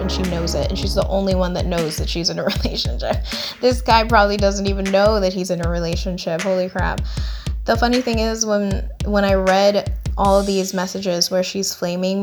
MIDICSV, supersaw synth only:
0, 0, Header, 1, 2, 480
1, 0, Start_track
1, 0, Tempo, 384615
1, 1270, Time_signature, 4, 2, 24, 8
1, 14927, End_track
2, 0, Start_track
2, 0, Title_t, "Supersaw synth"
2, 0, Program_c, 0, 81
2, 0, Note_on_c, 0, 61, 99
2, 0, Note_on_c, 0, 64, 89
2, 0, Note_on_c, 0, 68, 92
2, 0, Note_on_c, 0, 70, 86
2, 0, Note_on_c, 0, 75, 106
2, 1004, Note_off_c, 0, 61, 0
2, 1004, Note_off_c, 0, 64, 0
2, 1004, Note_off_c, 0, 68, 0
2, 1004, Note_off_c, 0, 70, 0
2, 1004, Note_off_c, 0, 75, 0
2, 1034, Note_on_c, 0, 64, 80
2, 1034, Note_on_c, 0, 70, 82
2, 1034, Note_on_c, 0, 78, 102
2, 1035, Note_on_c, 0, 61, 91
2, 1035, Note_on_c, 0, 68, 83
2, 1245, Note_off_c, 0, 61, 0
2, 1245, Note_off_c, 0, 64, 0
2, 1245, Note_off_c, 0, 68, 0
2, 1245, Note_off_c, 0, 70, 0
2, 1245, Note_off_c, 0, 78, 0
2, 14927, End_track
0, 0, End_of_file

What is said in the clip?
and she knows it and she's the only one that knows that she's in a relationship. This guy probably doesn't even know that he's in a relationship. Holy crap. The funny thing is when when I read all of these messages where she's flaming